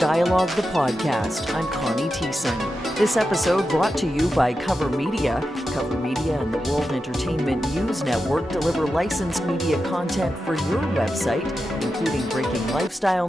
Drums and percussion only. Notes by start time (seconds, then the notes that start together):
0.01 closed hi-hat, tambourine
0.14 closed hi-hat, tambourine
0.26 closed hi-hat
0.39 closed hi-hat, tambourine
0.50 clap, closed hi-hat, tambourine
0.63 closed hi-hat, tambourine
0.88 closed hi-hat, tambourine
0.99 closed hi-hat, tambourine
1.12 closed hi-hat, tambourine
1.24 closed hi-hat
1.37 closed hi-hat, tambourine
1.48 clap, closed hi-hat, tambourine
1.62 closed hi-hat, tambourine
1.73 closed hi-hat
1.86 closed hi-hat, tambourine
1.98 closed hi-hat, tambourine
2.11 closed hi-hat, tambourine
2.22 closed hi-hat
2.35 closed hi-hat, tambourine
2.47 clap, closed hi-hat, tambourine
2.60 closed hi-hat, tambourine
2.85 closed hi-hat, tambourine
2.96 closed hi-hat, tambourine
3.09 closed hi-hat, tambourine
3.21 closed hi-hat
3.34 closed hi-hat, tambourine
3.45 clap, closed hi-hat, tambourine
3.58 closed hi-hat, tambourine
3.70 closed hi-hat
3.83 closed hi-hat, tambourine
3.94 high conga
4.19 open hi-hat
4.32 high conga
4.68 open hi-hat
4.81 high conga
5.17 open hi-hat, high conga
5.55 high conga
5.67 open hi-hat
5.91 high conga
6.16 open hi-hat
6.29 high conga
6.65 open hi-hat
6.78 high conga, low conga
7.14 open hi-hat, high conga
7.27 low conga
7.51 high conga
7.63 open hi-hat
7.88 high conga
8.12 open hi-hat
8.25 high conga
8.62 open hi-hat
8.75 high conga
9.11 open hi-hat, high conga
9.48 high conga
9.60 open hi-hat
9.85 high conga
10.09 open hi-hat
10.22 high conga
10.58 open hi-hat
10.71 high conga, low conga
11.07 open hi-hat, high conga
11.21 low conga
11.45 high conga
11.57 open hi-hat
11.81 closed hi-hat, tambourine, high conga
11.94 closed hi-hat, tambourine
12.06 open hi-hat, high bongo
12.19 closed hi-hat, tambourine, high conga
12.31 closed hi-hat, tambourine
12.43 closed hi-hat, tambourine
12.55 open hi-hat, high bongo
12.68 closed hi-hat, tambourine, high conga
12.80 closed hi-hat, tambourine